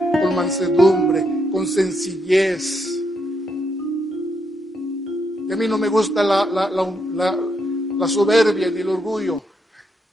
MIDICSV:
0, 0, Header, 1, 3, 480
1, 0, Start_track
1, 0, Key_signature, -5, "major"
1, 0, Tempo, 632244
1, 958, Time_signature, 7, 3, 24, 8
1, 7125, End_track
2, 0, Start_track
2, 0, Title_t, "Hollow-body jazz guitar"
2, 0, Program_c, 0, 26
2, 0, Note_on_c, 0, 65, 83
2, 107, Note_on_c, 0, 63, 79
2, 120, Note_off_c, 0, 65, 0
2, 231, Note_off_c, 0, 63, 0
2, 231, Note_on_c, 0, 61, 89
2, 599, Note_on_c, 0, 66, 72
2, 606, Note_off_c, 0, 61, 0
2, 850, Note_off_c, 0, 66, 0
2, 850, Note_on_c, 0, 65, 72
2, 933, Note_off_c, 0, 65, 0
2, 7125, End_track
3, 0, Start_track
3, 0, Title_t, "Marimba"
3, 0, Program_c, 1, 12
3, 0, Note_on_c, 1, 65, 77
3, 97, Note_off_c, 1, 65, 0
3, 236, Note_on_c, 1, 61, 77
3, 407, Note_off_c, 1, 61, 0
3, 476, Note_on_c, 1, 65, 78
3, 646, Note_off_c, 1, 65, 0
3, 718, Note_on_c, 1, 63, 78
3, 888, Note_off_c, 1, 63, 0
3, 955, Note_on_c, 1, 61, 64
3, 1126, Note_off_c, 1, 61, 0
3, 1189, Note_on_c, 1, 63, 50
3, 1362, Note_off_c, 1, 63, 0
3, 1436, Note_on_c, 1, 65, 53
3, 1776, Note_off_c, 1, 65, 0
3, 1922, Note_on_c, 1, 61, 49
3, 2090, Note_off_c, 1, 61, 0
3, 2163, Note_on_c, 1, 65, 66
3, 2331, Note_off_c, 1, 65, 0
3, 2399, Note_on_c, 1, 61, 49
3, 2568, Note_off_c, 1, 61, 0
3, 2642, Note_on_c, 1, 61, 64
3, 2810, Note_off_c, 1, 61, 0
3, 2880, Note_on_c, 1, 63, 57
3, 3049, Note_off_c, 1, 63, 0
3, 3124, Note_on_c, 1, 65, 58
3, 3461, Note_off_c, 1, 65, 0
3, 3603, Note_on_c, 1, 61, 56
3, 3771, Note_off_c, 1, 61, 0
3, 3846, Note_on_c, 1, 65, 59
3, 4013, Note_off_c, 1, 65, 0
3, 4084, Note_on_c, 1, 61, 57
3, 4252, Note_off_c, 1, 61, 0
3, 4322, Note_on_c, 1, 61, 68
3, 4490, Note_off_c, 1, 61, 0
3, 4568, Note_on_c, 1, 63, 54
3, 4734, Note_off_c, 1, 63, 0
3, 4804, Note_on_c, 1, 65, 53
3, 5142, Note_off_c, 1, 65, 0
3, 5283, Note_on_c, 1, 61, 57
3, 5452, Note_off_c, 1, 61, 0
3, 5523, Note_on_c, 1, 65, 69
3, 5691, Note_off_c, 1, 65, 0
3, 5760, Note_on_c, 1, 61, 60
3, 5930, Note_off_c, 1, 61, 0
3, 6002, Note_on_c, 1, 61, 68
3, 6171, Note_off_c, 1, 61, 0
3, 6242, Note_on_c, 1, 63, 60
3, 6411, Note_off_c, 1, 63, 0
3, 6483, Note_on_c, 1, 65, 61
3, 6821, Note_off_c, 1, 65, 0
3, 6962, Note_on_c, 1, 61, 56
3, 7125, Note_off_c, 1, 61, 0
3, 7125, End_track
0, 0, End_of_file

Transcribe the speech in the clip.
con mansedumbre, con sencillez. Y a mí no me gusta la, la soberbia ni el orgullo.